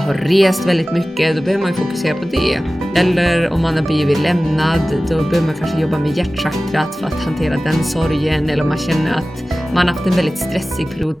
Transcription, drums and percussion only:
2.36 kick, shaker
2.51 shaker
2.66 kick
2.81 shaker
2.96 snare, shaker
3.12 shaker
3.26 kick, shaker
3.41 shaker
3.55 kick, shaker
3.71 shaker
4.00 shaker
4.14 snare, shaker
4.30 shaker
4.60 shaker
4.74 kick, shaker
4.89 shaker
5.04 kick, shaker
5.20 shaker
5.33 snare, shaker
5.49 shaker
5.64 shaker
5.78 shaker
5.92 shaker
6.08 shaker
6.23 kick
6.38 shaker
6.52 snare, shaker
6.67 shaker
6.97 shaker
7.11 kick, shaker
7.26 shaker
7.41 kick, shaker
7.57 shaker
7.71 snare, shaker
7.88 shaker
8.02 kick, shaker
8.17 shaker
8.32 kick, shaker
8.46 shaker
8.77 shaker
8.91 snare, shaker
9.06 shaker
9.22 shaker
9.37 shaker
9.52 kick, shaker
9.67 shaker
9.82 kick
9.97 shaker
10.12 snare, shaker
10.27 shaker
10.42 shaker
10.57 shaker
10.71 kick, shaker
10.87 shaker

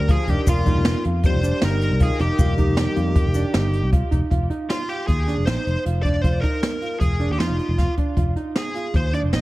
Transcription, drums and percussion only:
0.08 kick, closed hi-hat
0.27 kick, closed hi-hat
0.47 kick, closed hi-hat, shaker
0.66 kick, closed hi-hat
0.85 snare, closed hi-hat
1.04 closed hi-hat
1.23 kick, closed hi-hat, shaker
1.42 closed hi-hat, shaker
1.61 snare, closed hi-hat
1.81 closed hi-hat
2.00 kick, closed hi-hat
2.19 snare, closed hi-hat
2.38 kick, closed hi-hat, shaker
2.58 kick, closed hi-hat
2.77 snare, closed hi-hat
2.96 closed hi-hat
3.15 kick, closed hi-hat
3.34 closed hi-hat, shaker
3.54 snare, closed hi-hat
3.73 closed hi-hat
3.93 kick, closed hi-hat
4.12 kick, closed hi-hat
4.31 kick, closed hi-hat
4.50 closed hi-hat
4.70 snare, closed hi-hat
4.89 closed hi-hat
5.08 kick, closed hi-hat
5.28 snare, closed hi-hat
5.47 snare, closed hi-hat
5.67 closed hi-hat
5.86 closed hi-hat
6.05 kick, closed hi-hat
6.24 kick, closed hi-hat
6.43 kick, closed hi-hat
6.63 snare, closed hi-hat
6.82 closed hi-hat
7.01 kick, closed hi-hat
7.20 closed hi-hat
7.40 snare, closed hi-hat
7.59 closed hi-hat
7.78 kick, snare, closed hi-hat
7.98 kick, closed hi-hat
8.17 kick, closed hi-hat
8.36 closed hi-hat
8.56 snare, closed hi-hat
8.75 snare, closed hi-hat
8.94 kick, closed hi-hat
9.13 closed hi-hat
9.33 snare, closed hi-hat

